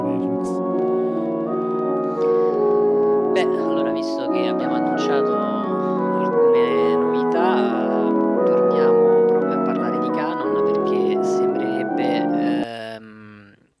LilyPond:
<<
  \new Staff \with { instrumentName = "Cornet" } { \time 3/4 \key b \major \tempo 4 = 86 cis''2 dis''4 | cis''4 cis''4. r8 | dis''8 fis''8 dis''4 cis''8 b'8 | cis''4 b'8 dis''8 cis''8 b'8 |
dis''4 fis''8 e''8 dis''8 b'8 | cis''8 r8 e''8 fis''8 g''8 f''8 | }
  \new Staff \with { instrumentName = "French horn section" } { \time 3/4 \key b \major cis'4 fis'8 e'8 fis'4 | ais'8 gis'4 fis'8 e'4 | dis'4 gis'8 r4. | ais'8 gis'4 fis'8 e'4 |
b'8 ais'4 cis'8 dis'4 | gis'8 fis'4 e'8 d'4 | }
  \new Staff \with { instrumentName = "Trombone section" } { \time 3/4 \key b \major cis'8 ais4. dis'8 cis'8 | fis'4 e'8 dis'8 cis'8 cis'8~ | cis'2. | b2 b8 cis'8~ |
cis'4 b8 ais8 b4 | gis4 ais4 ais8 aes8 | }
  \new Staff \with { instrumentName = "Euphonium" } { \clef bass \time 3/4 \key b \major fis4 dis2~ | dis4 cis4. r8 | fis8 e8 dis8 gis8 fis4 | e4 e8 gis8 gis4 |
fis2~ fis8 r8 | e4 dis8 cis8 f4 | }
  \new Staff \with { instrumentName = "Tuba" } { \clef bass \time 3/4 \key b \major ais,,2. | ais,,2~ ais,,8 r8 | b,,2 dis,4 | e,2. |
dis,2~ dis,8 r8 | cis,2 d,4 | }
>>